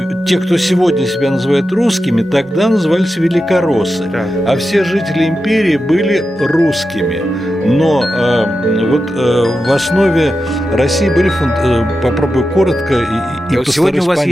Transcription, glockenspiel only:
1.08 F#6
2.71 F#6
4.55 A6
4.75 G#6
6.18 A6
6.39 G#6
7.82 A6
8.01 F#6
9.45 A6
9.65 F#6
11.08 G#6
11.29 E6
12.71 G#6
12.92 E6

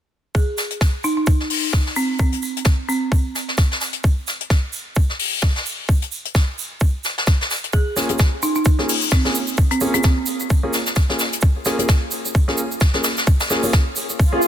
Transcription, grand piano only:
7.96 A#3 C#4 F4 G#4
8.09 A#3 C#4 F4 G#4
8.79 A#3 C#4 F4 G#4
9.25 A#3 C#4 F4 G#4
9.81 A#3 C#4 F4 G#4
9.94 A#3 C#4 F4 G#4
10.63 A#3 C#4 F4 G#4
11.09 A#3 C#4 F4 G#4
11.66 A#3 C#4 F4 G#4
11.79 A#3 C#4 F4 G#4
12.48 A#3 C#4 F4 G#4
12.94 A#3 C#4 F4 G#4
13.50 A#3 C#4 F4 G#4
13.63 A#3 C#4 F4 G#4
14.32 A#3 C#4 F4 G#4

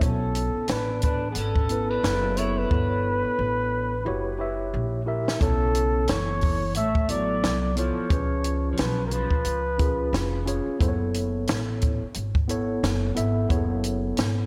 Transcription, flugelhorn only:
0.04 A4
0.70 B4
1.03 B4
1.31 G#4
1.37 A4
1.90 B4
2.38 C#5
2.58 B4
5.43 A4
6.09 C#5
6.76 E5
7.10 D5
7.78 C#5
8.72 C#5
8.79 B4
9.06 A#4
9.13 B4

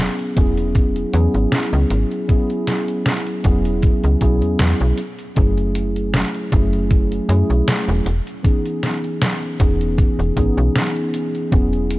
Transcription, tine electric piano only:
Already playing: F#3 B3 C#4 E4 G#4
0.36 F#3 B3 C#4 E4 G#4
1.13 F#3 B3 C#4 E4 G#4
2.28 F#3 B3 C#4 E4 G#4
3.43 F#3 B3 C#4 E4 G#4
4.20 F#3 B3 C#4 E4 G#4
5.35 F#3 A3 C#4 E4 G#4
6.52 F#3 A3 C#4 E4 G#4
7.28 F#3 A3 C#4 E4 G#4
8.43 E3 B3 C#4 D#4 G#4
9.59 E3 B3 C#4 D#4 G#4
10.36 E3 B3 C#4 D#4 G#4
11.51 F#3 B3 C#4 E4 G#4

